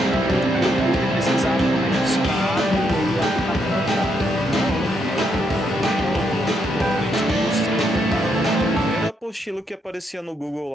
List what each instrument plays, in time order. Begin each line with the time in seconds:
Already playing: distorted electric guitar E3 G3 C4 E4, tine electric piano F#4 F#5
0.00 picked electric bass C2, distorted electric guitar C3
0.12 picked electric bass C2, distorted electric guitar C3 E3 G3 C4 E4, tine electric piano E4 E5, kick
0.28 picked electric bass C2, distorted electric guitar C3 E3 G3 C4 E4, tine electric piano D4 D5, kick, crash
0.43 picked electric bass E2, distorted electric guitar C3 E3 G3 C4 E4
0.55 tine electric piano F#4 F#5
0.61 picked electric bass C2, distorted electric guitar C3 E3 G3 C4 E4, snare, crash
0.78 picked electric bass C2, distorted electric guitar C3 E3 G3 C4 E4, tine electric piano E4 E5, kick
0.93 picked electric bass C2, distorted electric guitar C3 E3 G3 C4 E4, kick, crash
1.11 picked electric bass C2, distorted electric guitar C3 E3 G3 C4 E4
1.26 picked electric bass C2, distorted electric guitar C3 E3 G3 C4 E4, snare, crash
1.43 picked electric bass C2, distorted electric guitar C3 E3 G3 C4 E4, kick
1.59 picked electric bass C2, distorted electric guitar C3 E3 G3 C4 E4, kick, snare
1.76 picked electric bass E2, distorted electric guitar C3 E3 G3 C4 E4
1.92 picked electric bass C2, distorted electric guitar C3 E3 G3 C4 E4, snare
2.08 picked electric bass F#1, distorted electric guitar C3 E3 G3 C4 E4, snare
2.23 picked electric bass G1, overdriven electric guitar G2 D3, distorted electric guitar G3 B3 D4 G4, kick, crash
2.39 picked electric bass G1, overdriven electric guitar G2 D3, distorted electric guitar G3 B3 D4 G4, tine electric piano D5
2.56 picked electric bass G1, overdriven electric guitar G2 D3, distorted electric guitar G3 B3 D4 G4, tine electric piano D5, snare, open hi-hat
2.71 picked electric bass G1, overdriven electric guitar G2 D3, distorted electric guitar G3 B3 D4 G4, kick
2.76 tine electric piano G5
2.88 picked electric bass G1, overdriven electric guitar G2 D3, distorted electric guitar G3 B3 D4 G4, kick, open hi-hat
2.93 tine electric piano A5
3.04 picked electric bass B1, overdriven electric guitar G2 D3, distorted electric guitar G3 B3 D4 G4
3.20 picked electric bass G1, overdriven electric guitar G2 D3, distorted electric guitar G3 B3 D4 G4, tine electric piano G5, snare, open hi-hat
3.37 picked electric bass G1, overdriven electric guitar G2 D3, distorted electric guitar G3 B3 D4 G4, kick
3.53 picked electric bass G1, overdriven electric guitar G2 D3, distorted electric guitar G3 B3 D4 G4, kick, open hi-hat
3.66 overdriven electric guitar D3, tine electric piano D#5
3.70 picked electric bass G1, overdriven electric guitar G2, distorted electric guitar G3 B3 D4 G4, tine electric piano E5
3.86 picked electric bass G1, overdriven electric guitar G2 D3, distorted electric guitar G3 B3 D4 G4, tine electric piano G5, snare, open hi-hat
4.03 picked electric bass G1, overdriven electric guitar G2 D3, distorted electric guitar G3 B3 D4 G4, tine electric piano E5, kick
4.20 picked electric bass G1, overdriven electric guitar G2 D3, distorted electric guitar G3 B3 D4 G4, tine electric piano D5, kick, open hi-hat
4.37 picked electric bass C#2, overdriven electric guitar G2 D3, distorted electric guitar G3 B3 D4 G4
4.53 picked electric bass C2, distorted electric guitar C3 G3 C4 G4, snare, open hi-hat
4.69 picked electric bass E1, overdriven electric guitar E2 B2, distorted electric guitar E3 B3 E4 B4, kick
4.85 picked electric bass G1, distorted electric guitar G2 D3 G3 B3 D4 G4, open hi-hat
5.01 picked electric bass G1, distorted electric guitar G2 D3 G3 B3 D4 G4
5.17 picked electric bass G1, distorted electric guitar G2 D3 G3 B3 D4 G4, tine electric piano E5, snare, open hi-hat
5.30 distorted electric guitar D3 G3 B3 D4 G4, tine electric piano A4, kick
5.34 picked electric bass G1, distorted electric guitar G2
5.40 tine electric piano G4
5.49 picked electric bass G1, distorted electric guitar G2 D3 G3 B3 D4 G4, tine electric piano E5, kick, open hi-hat
5.62 tine electric piano A4
5.67 picked electric bass B1, distorted electric guitar G2 D3 G3 B3 D4 G4
5.74 tine electric piano G4
5.78 tine electric piano F#4
5.83 picked electric bass G1, distorted electric guitar G2 D3 G3 B3 D4 G4, tine electric piano G4, snare, open hi-hat
5.99 picked electric bass G1, distorted electric guitar G2 D3 G3 B3 D4 G4, kick
6.15 picked electric bass G1, distorted electric guitar G2 D3 G3 B3 D4 G4, kick, open hi-hat
6.32 picked electric bass G1, distorted electric guitar G2 D3 G3 B3 D4 G4
6.47 picked electric bass G1, distorted electric guitar G2 D3 G3 B3 D4 G4, snare, open hi-hat
6.64 picked electric bass G1, distorted electric guitar G2 D3 G3 B3 D4 G4, kick
6.76 tine electric piano F#5, kick, open hi-hat
6.81 picked electric bass G1, distorted electric guitar G2 D3 G3 B3 D4 G4, tine electric piano B4 G5
6.97 picked electric bass B1, distorted electric guitar G2 D3 G3 B3 D4 G4, tine electric piano A4 F#5
7.13 picked electric bass D2, distorted electric guitar D3 A3 D4 A4, tine electric piano G4 E5, snare, open hi-hat
7.29 picked electric bass D2, distorted electric guitar D3 A3 D4 A4, tine electric piano D5, kick, crash
7.46 picked electric bass A1, distorted electric guitar A2 E3 A3 C#4 E4 A4
7.63 picked electric bass A1, distorted electric guitar A2 E3 A3 C#4 E4 A4
7.78 picked electric bass A1, distorted electric guitar A2 E3 A3 C#4 E4 A4, snare, open hi-hat
7.94 picked electric bass A1, distorted electric guitar A2 E3 A3 C#4 E4 A4, kick
8.11 picked electric bass A1, distorted electric guitar A2 E3 A3 C#4 E4 A4, tine electric piano E5, kick, open hi-hat
8.23 distorted electric guitar A4, tine electric piano C5
8.28 picked electric bass C#2, distorted electric guitar A2 E3 A3 C#4 E4
8.35 tine electric piano A4
8.43 picked electric bass A1, distorted electric guitar A2 E3 A3 C#4 E4 A4, tine electric piano E5, snare, open hi-hat
8.56 distorted electric guitar C#4 E4 A4, tine electric piano C5
8.60 picked electric bass A1, distorted electric guitar A2 E3 A3, kick
8.65 tine electric piano A4
8.74 picked electric bass A1, distorted electric guitar A2 E3 A3 C#4 E4 A4, tine electric piano C#4 A4, kick, open hi-hat
8.92 picked electric bass A1, distorted electric guitar A2 E3 A3 C#4 E4 A4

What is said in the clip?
no, no, no YouTube, pesquisava como é que funcionava e aí aplicava no meu trampo. Da hora, mano. Eu também eu, eu aprendi o Illustrator na, naquela primeira apostila que aparecia no Google